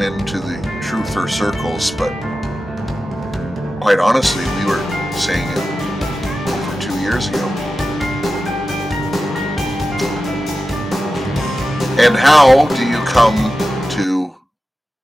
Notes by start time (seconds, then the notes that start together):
Already playing: G1 A#3 D4 D5
0.00 G3
0.19 G1 A#3, kick
0.41 G1 D4, floor tom, mid tom
0.63 D2 D3 F4, kick, floor tom
0.86 D2 A3 A4
0.97 floor tom
1.08 D2 D4, kick, mid tom
1.31 D2 A3 A4, floor tom
1.53 D2 D4 A4, kick, floor tom
1.75 D2 D3, floor tom
1.98 D2 A3 G4, kick
2.21 D2 D4 F4, floor tom, mid tom
2.43 D2 D3, kick, floor tom
2.66 D2 A3
2.77 floor tom, mid tom
2.88 D2 D4, kick, mid tom
3.11 D2 A3, floor tom
3.23 floor tom
3.34 F2 D4, kick, floor tom
3.56 D2 D3, floor tom
3.79 A3
4.02 D4
4.22 G1 G2 D3 G3 A#3 A#4, kick, crash
4.45 G1 D4 D5, kick, closed hi-hat
4.68 G1, snare, closed hi-hat
4.78 closed hi-hat
4.89 G1 F4 F5, closed hi-hat
5.12 G1, closed hi-hat
5.23 closed hi-hat
5.34 G1, kick, closed hi-hat
5.46 closed hi-hat
5.56 G2 E4 E5, snare, closed hi-hat
5.78 G1 G2 D3 G3 D4 D5, closed hi-hat
6.00 G1 G2 D3 G3 E4 E5, kick, closed hi-hat
6.13 closed hi-hat
6.23 G1 D4 D5, kick, closed hi-hat
6.45 G1, snare, closed hi-hat
6.68 G1, closed hi-hat
6.90 G1, closed hi-hat
7.11 G1, kick, closed hi-hat
7.33 G2, snare, closed hi-hat
7.56 G1 G2 D3 G3, closed hi-hat
7.78 G1 G2 D3 G3 D4 D5, kick, closed hi-hat
8.00 G1 F4 F5, kick, snare, closed hi-hat
8.23 G1, snare, closed hi-hat
8.35 closed hi-hat
8.45 G1 G4 G5, closed hi-hat
8.68 G1 G4 G5, closed hi-hat
8.79 closed hi-hat
8.91 G1 A#4 A#5, kick, closed hi-hat
9.03 closed hi-hat
9.13 G2, snare, closed hi-hat
9.35 G1 D3 G3 A#4 A#5, closed hi-hat
9.39 G2
9.57 G1 G2 D3 G4 G5, kick, closed hi-hat
9.61 G3
9.69 closed hi-hat
9.80 G1, kick, closed hi-hat
9.91 F4 F5
10.01 G1, snare, closed hi-hat
10.24 G1 E4 E5, closed hi-hat
10.46 G1, closed hi-hat
10.69 G1 D4 D5, kick, closed hi-hat
10.91 G2, snare, closed hi-hat
11.14 G1 G2 D3 G3, snare
11.25 floor tom
11.36 C2 C3 G3 C4, kick, crash
11.40 C4 C5
11.58 C2 D4 D5, kick, closed hi-hat
11.80 C2, snare, closed hi-hat
11.91 closed hi-hat
12.02 C2 F4 F5, closed hi-hat
12.24 C2, closed hi-hat
12.36 closed hi-hat
12.47 C2, kick, closed hi-hat
12.59 closed hi-hat
12.70 C3 E4 E5, snare, closed hi-hat
12.92 C2 C3 G3 C4 D4 D5, closed hi-hat
13.14 C2 C3 G3 E4 E5, kick, closed hi-hat
13.19 C4
13.26 closed hi-hat
13.36 C2 D4 D5, kick, closed hi-hat
13.60 C2, snare, closed hi-hat
13.82 C2, closed hi-hat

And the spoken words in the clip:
into the truther circles, but quite honestly, we were saying it over two years ago. And how do you come to